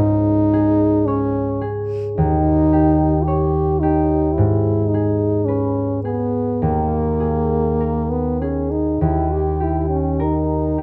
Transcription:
0, 0, Header, 1, 3, 480
1, 0, Start_track
1, 0, Tempo, 1100917
1, 951, Time_signature, 4, 2, 24, 8
1, 2385, Tempo, 1147228
1, 2865, Tempo, 1188119
1, 4565, End_track
2, 0, Start_track
2, 0, Title_t, "Harp"
2, 0, Program_c, 0, 46
2, 0, Note_on_c, 0, 37, 34
2, 0, Note_on_c, 0, 44, 33
2, 0, Note_on_c, 0, 68, 35
2, 0, Note_on_c, 0, 73, 34
2, 227, Note_off_c, 0, 68, 0
2, 233, Note_on_c, 0, 68, 34
2, 464, Note_off_c, 0, 73, 0
2, 469, Note_on_c, 0, 73, 35
2, 686, Note_off_c, 0, 37, 0
2, 698, Note_off_c, 0, 68, 0
2, 703, Note_on_c, 0, 68, 32
2, 949, Note_on_c, 0, 39, 38
2, 965, Note_off_c, 0, 68, 0
2, 966, Note_off_c, 0, 44, 0
2, 1189, Note_on_c, 0, 67, 30
2, 1423, Note_off_c, 0, 73, 0
2, 1428, Note_on_c, 0, 73, 35
2, 1663, Note_off_c, 0, 67, 0
2, 1669, Note_on_c, 0, 67, 33
2, 1909, Note_on_c, 0, 44, 40
2, 1917, Note_off_c, 0, 39, 0
2, 1921, Note_off_c, 0, 73, 0
2, 1922, Note_off_c, 0, 67, 0
2, 2154, Note_on_c, 0, 68, 29
2, 2390, Note_on_c, 0, 71, 29
2, 2622, Note_off_c, 0, 68, 0
2, 2627, Note_on_c, 0, 68, 26
2, 2866, Note_on_c, 0, 39, 34
2, 2887, Note_off_c, 0, 71, 0
2, 2890, Note_off_c, 0, 44, 0
2, 3095, Note_off_c, 0, 68, 0
2, 3100, Note_on_c, 0, 68, 26
2, 3345, Note_on_c, 0, 70, 26
2, 3587, Note_off_c, 0, 68, 0
2, 3592, Note_on_c, 0, 68, 26
2, 3827, Note_off_c, 0, 39, 0
2, 3832, Note_on_c, 0, 39, 33
2, 3850, Note_off_c, 0, 68, 0
2, 4071, Note_on_c, 0, 67, 24
2, 4306, Note_off_c, 0, 70, 0
2, 4311, Note_on_c, 0, 70, 28
2, 4542, Note_off_c, 0, 67, 0
2, 4547, Note_on_c, 0, 67, 24
2, 4565, Note_off_c, 0, 39, 0
2, 4565, Note_off_c, 0, 67, 0
2, 4565, Note_off_c, 0, 70, 0
2, 4565, End_track
3, 0, Start_track
3, 0, Title_t, "French horn"
3, 0, Program_c, 1, 60
3, 0, Note_on_c, 1, 63, 57
3, 463, Note_on_c, 1, 61, 52
3, 469, Note_off_c, 1, 63, 0
3, 707, Note_off_c, 1, 61, 0
3, 944, Note_on_c, 1, 63, 54
3, 1411, Note_on_c, 1, 67, 55
3, 1418, Note_off_c, 1, 63, 0
3, 1656, Note_on_c, 1, 63, 50
3, 1662, Note_off_c, 1, 67, 0
3, 1885, Note_on_c, 1, 64, 47
3, 1891, Note_off_c, 1, 63, 0
3, 2129, Note_on_c, 1, 63, 48
3, 2136, Note_off_c, 1, 64, 0
3, 2377, Note_on_c, 1, 61, 45
3, 2384, Note_off_c, 1, 63, 0
3, 2619, Note_off_c, 1, 61, 0
3, 2621, Note_on_c, 1, 59, 43
3, 2867, Note_on_c, 1, 58, 47
3, 2873, Note_off_c, 1, 59, 0
3, 3466, Note_on_c, 1, 59, 37
3, 3472, Note_off_c, 1, 58, 0
3, 3590, Note_on_c, 1, 61, 42
3, 3596, Note_off_c, 1, 59, 0
3, 3710, Note_on_c, 1, 63, 40
3, 3716, Note_off_c, 1, 61, 0
3, 3832, Note_on_c, 1, 64, 41
3, 3838, Note_off_c, 1, 63, 0
3, 3955, Note_on_c, 1, 67, 45
3, 3961, Note_off_c, 1, 64, 0
3, 4079, Note_on_c, 1, 64, 40
3, 4085, Note_off_c, 1, 67, 0
3, 4185, Note_off_c, 1, 64, 0
3, 4187, Note_on_c, 1, 61, 36
3, 4324, Note_on_c, 1, 63, 44
3, 4330, Note_off_c, 1, 61, 0
3, 4565, Note_off_c, 1, 63, 0
3, 4565, End_track
0, 0, End_of_file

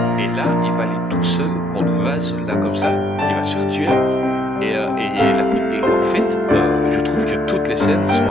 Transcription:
0, 0, Header, 1, 2, 480
1, 0, Start_track
1, 0, Tempo, 665927
1, 798, Tempo, 691244
1, 1763, Time_signature, 4, 2, 24, 8
1, 2718, Tempo, 652174
1, 5968, End_track
2, 0, Start_track
2, 0, Title_t, "Upright piano"
2, 0, Program_c, 0, 0
2, 0, Control_c, 0, 64, 127
2, 0, Note_on_c, 0, 34, 62
2, 0, Note_on_c, 0, 46, 64
2, 0, Note_on_c, 0, 70, 64
2, 0, Note_on_c, 0, 74, 62
2, 0, Note_on_c, 0, 77, 62
2, 0, Note_on_c, 0, 82, 86
2, 321, Note_on_c, 0, 53, 48
2, 321, Note_on_c, 0, 58, 42
2, 325, Note_on_c, 0, 62, 52
2, 704, Note_off_c, 0, 53, 0
2, 704, Note_off_c, 0, 58, 0
2, 706, Note_off_c, 0, 62, 0
2, 803, Note_on_c, 0, 41, 58
2, 1249, Note_off_c, 0, 82, 0
2, 1255, Note_off_c, 0, 70, 0
2, 1255, Note_off_c, 0, 74, 0
2, 1255, Note_off_c, 0, 77, 0
2, 1277, Note_on_c, 0, 53, 43
2, 1279, Note_on_c, 0, 58, 38
2, 1284, Note_on_c, 0, 62, 46
2, 1666, Note_off_c, 0, 53, 0
2, 1667, Note_off_c, 0, 58, 0
2, 1670, Note_off_c, 0, 62, 0
2, 1738, Note_off_c, 0, 34, 0
2, 1738, Note_off_c, 0, 41, 0
2, 1740, Note_off_c, 0, 46, 0
2, 1772, Control_c, 0, 64, 0
2, 1774, Note_on_c, 0, 43, 58
2, 1775, Note_on_c, 0, 31, 52
2, 1874, Control_c, 0, 64, 127
2, 1986, Note_on_c, 0, 79, 74
2, 2005, Note_on_c, 0, 55, 45
2, 2242, Note_on_c, 0, 81, 76
2, 2243, Note_off_c, 0, 79, 0
2, 2257, Note_on_c, 0, 50, 46
2, 2263, Note_on_c, 0, 74, 57
2, 2481, Note_off_c, 0, 55, 0
2, 2491, Note_on_c, 0, 55, 49
2, 2690, Note_off_c, 0, 81, 0
2, 2696, Note_off_c, 0, 43, 0
2, 2697, Note_off_c, 0, 31, 0
2, 2700, Note_off_c, 0, 74, 0
2, 2711, Note_off_c, 0, 50, 0
2, 2715, Note_off_c, 0, 55, 0
2, 2718, Note_on_c, 0, 79, 77
2, 2727, Note_on_c, 0, 36, 55
2, 2727, Note_on_c, 0, 48, 63
2, 2728, Control_c, 0, 64, 0
2, 2742, Note_on_c, 0, 75, 59
2, 2743, Note_on_c, 0, 72, 57
2, 2864, Control_c, 0, 64, 127
2, 2979, Note_on_c, 0, 60, 46
2, 3222, Note_on_c, 0, 55, 46
2, 3447, Note_off_c, 0, 60, 0
2, 3458, Note_on_c, 0, 60, 50
2, 3664, Note_off_c, 0, 36, 0
2, 3665, Note_off_c, 0, 48, 0
2, 3668, Note_on_c, 0, 77, 80
2, 3672, Note_off_c, 0, 72, 0
2, 3672, Note_off_c, 0, 75, 0
2, 3682, Note_off_c, 0, 55, 0
2, 3686, Note_off_c, 0, 60, 0
2, 3688, Note_on_c, 0, 69, 59
2, 3696, Note_on_c, 0, 48, 65
2, 3699, Note_on_c, 0, 36, 64
2, 3700, Control_c, 0, 64, 0
2, 3718, Note_off_c, 0, 79, 0
2, 3824, Control_c, 0, 64, 127
2, 3927, Note_on_c, 0, 57, 50
2, 4158, Note_on_c, 0, 72, 75
2, 4169, Note_on_c, 0, 55, 51
2, 4172, Note_off_c, 0, 77, 0
2, 4173, Note_off_c, 0, 69, 0
2, 4184, Note_on_c, 0, 69, 51
2, 4186, Note_on_c, 0, 65, 55
2, 4399, Note_off_c, 0, 57, 0
2, 4410, Note_on_c, 0, 57, 55
2, 4625, Note_off_c, 0, 48, 0
2, 4626, Note_off_c, 0, 36, 0
2, 4629, Note_off_c, 0, 69, 0
2, 4630, Note_off_c, 0, 65, 0
2, 4637, Note_off_c, 0, 55, 0
2, 4641, Note_on_c, 0, 74, 71
2, 4644, Note_off_c, 0, 57, 0
2, 4653, Note_on_c, 0, 38, 63
2, 4654, Note_on_c, 0, 50, 64
2, 4656, Note_on_c, 0, 69, 49
2, 4657, Note_on_c, 0, 65, 51
2, 4660, Note_off_c, 0, 72, 0
2, 4660, Control_c, 0, 64, 0
2, 4791, Control_c, 0, 64, 127
2, 4898, Note_on_c, 0, 62, 53
2, 5139, Note_on_c, 0, 57, 54
2, 5334, Note_off_c, 0, 74, 0
2, 5360, Note_off_c, 0, 62, 0
2, 5371, Note_on_c, 0, 62, 54
2, 5576, Note_off_c, 0, 38, 0
2, 5578, Note_off_c, 0, 50, 0
2, 5578, Note_off_c, 0, 65, 0
2, 5578, Note_off_c, 0, 69, 0
2, 5595, Note_off_c, 0, 57, 0
2, 5599, Note_off_c, 0, 62, 0
2, 5609, Note_on_c, 0, 43, 70
2, 5610, Note_on_c, 0, 31, 69
2, 5614, Control_c, 0, 64, 0
2, 5730, Control_c, 0, 64, 127
2, 5821, Note_on_c, 0, 79, 86
2, 5840, Note_on_c, 0, 58, 55
2, 5968, Note_off_c, 0, 31, 0
2, 5968, Note_off_c, 0, 43, 0
2, 5968, Note_off_c, 0, 58, 0
2, 5968, Note_off_c, 0, 79, 0
2, 5968, End_track
0, 0, End_of_file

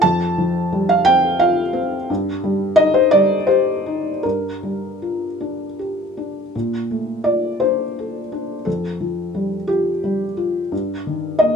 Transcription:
0, 0, Header, 1, 2, 480
1, 0, Start_track
1, 0, Key_signature, -2, "major"
1, 0, Tempo, 694444
1, 8, Time_signature, 3, 2, 24, 8
1, 2409, Tempo, 762389
1, 4329, Tempo, 719424
1, 4809, Tempo, 704225
1, 5769, Tempo, 684932
1, 7797, End_track
2, 0, Start_track
2, 0, Title_t, "Felt piano"
2, 0, Program_c, 0, 0
2, 0, Control_c, 0, 64, 127
2, 11, Note_on_c, 0, 81, 118
2, 20, Control_c, 0, 64, 0
2, 23, Note_on_c, 0, 41, 77
2, 123, Control_c, 0, 64, 127
2, 263, Note_on_c, 0, 53, 65
2, 501, Note_on_c, 0, 55, 64
2, 611, Note_off_c, 0, 81, 0
2, 616, Note_on_c, 0, 77, 105
2, 641, Note_off_c, 0, 53, 0
2, 724, Note_on_c, 0, 79, 115
2, 733, Note_off_c, 0, 77, 0
2, 742, Note_on_c, 0, 60, 67
2, 879, Note_off_c, 0, 55, 0
2, 964, Note_on_c, 0, 77, 106
2, 966, Note_off_c, 0, 79, 0
2, 978, Note_on_c, 0, 65, 69
2, 1118, Note_off_c, 0, 60, 0
2, 1197, Note_on_c, 0, 60, 73
2, 1354, Note_off_c, 0, 65, 0
2, 1424, Note_off_c, 0, 41, 0
2, 1439, Note_off_c, 0, 60, 0
2, 1442, Note_off_c, 0, 77, 0
2, 1451, Note_on_c, 0, 43, 79
2, 1458, Control_c, 0, 64, 0
2, 1572, Control_c, 0, 64, 127
2, 1684, Note_on_c, 0, 55, 61
2, 1907, Note_on_c, 0, 75, 119
2, 1921, Note_on_c, 0, 63, 65
2, 2033, Note_off_c, 0, 75, 0
2, 2033, Note_on_c, 0, 72, 99
2, 2064, Note_off_c, 0, 55, 0
2, 2151, Note_on_c, 0, 74, 109
2, 2157, Note_off_c, 0, 72, 0
2, 2164, Note_on_c, 0, 55, 62
2, 2310, Note_off_c, 0, 63, 0
2, 2397, Note_on_c, 0, 72, 96
2, 2405, Note_off_c, 0, 74, 0
2, 2408, Note_on_c, 0, 67, 59
2, 2550, Note_off_c, 0, 55, 0
2, 2647, Note_on_c, 0, 63, 55
2, 2785, Note_off_c, 0, 67, 0
2, 2860, Note_off_c, 0, 43, 0
2, 2876, Note_off_c, 0, 72, 0
2, 2878, Note_on_c, 0, 70, 74
2, 2884, Note_off_c, 0, 63, 0
2, 2890, Note_on_c, 0, 43, 63
2, 2895, Control_c, 0, 64, 0
2, 3029, Control_c, 0, 64, 127
2, 3130, Note_on_c, 0, 55, 45
2, 3376, Note_on_c, 0, 65, 44
2, 3519, Note_off_c, 0, 55, 0
2, 3618, Note_on_c, 0, 62, 48
2, 3762, Note_off_c, 0, 65, 0
2, 3853, Note_off_c, 0, 70, 0
2, 3861, Note_on_c, 0, 67, 51
2, 4000, Note_off_c, 0, 62, 0
2, 4101, Note_on_c, 0, 62, 49
2, 4241, Note_off_c, 0, 67, 0
2, 4309, Note_off_c, 0, 43, 0
2, 4334, Note_off_c, 0, 62, 0
2, 4342, Note_on_c, 0, 46, 63
2, 4344, Control_c, 0, 64, 0
2, 4450, Control_c, 0, 64, 127
2, 4578, Note_on_c, 0, 57, 49
2, 4800, Note_on_c, 0, 74, 90
2, 4810, Note_on_c, 0, 65, 51
2, 4958, Note_off_c, 0, 57, 0
2, 5043, Note_on_c, 0, 72, 82
2, 5047, Note_off_c, 0, 74, 0
2, 5057, Note_on_c, 0, 62, 51
2, 5197, Note_off_c, 0, 65, 0
2, 5309, Note_on_c, 0, 69, 50
2, 5442, Note_off_c, 0, 62, 0
2, 5537, Note_on_c, 0, 62, 52
2, 5683, Note_off_c, 0, 69, 0
2, 5748, Note_off_c, 0, 46, 0
2, 5761, Note_on_c, 0, 69, 82
2, 5766, Note_off_c, 0, 72, 0
2, 5771, Note_off_c, 0, 62, 0
2, 5772, Note_on_c, 0, 41, 59
2, 5783, Control_c, 0, 64, 0
2, 5884, Control_c, 0, 64, 127
2, 6009, Note_on_c, 0, 53, 49
2, 6248, Note_on_c, 0, 55, 50
2, 6397, Note_off_c, 0, 53, 0
2, 6478, Note_on_c, 0, 67, 79
2, 6488, Note_on_c, 0, 65, 55
2, 6490, Note_off_c, 0, 69, 0
2, 6638, Note_off_c, 0, 55, 0
2, 6732, Note_on_c, 0, 55, 57
2, 6876, Note_off_c, 0, 65, 0
2, 6966, Note_on_c, 0, 65, 57
2, 7116, Note_off_c, 0, 55, 0
2, 7186, Note_off_c, 0, 41, 0
2, 7205, Note_off_c, 0, 67, 0
2, 7208, Note_off_c, 0, 65, 0
2, 7210, Note_on_c, 0, 43, 67
2, 7223, Control_c, 0, 64, 0
2, 7352, Control_c, 0, 64, 127
2, 7454, Note_on_c, 0, 51, 50
2, 7678, Note_on_c, 0, 75, 93
2, 7691, Note_on_c, 0, 58, 54
2, 7797, Note_off_c, 0, 43, 0
2, 7797, Note_off_c, 0, 51, 0
2, 7797, Note_off_c, 0, 58, 0
2, 7797, Note_off_c, 0, 75, 0
2, 7797, End_track
0, 0, End_of_file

